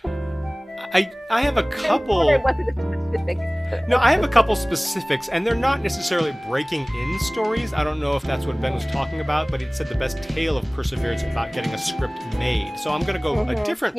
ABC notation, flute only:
X:1
M:4/4
L:1/16
Q:"Swing 16ths" 1/4=88
K:Dm
V:1 name="Flute"
z2 g e3 d2 c4 a3 z | z2 g e3 d2 ^c4 a3 z | z2 f g3 a2 c'6 z2 | z2 g e3 c2 d6 z2 |
e3 g3 a2 ^g4 ^f3 z |]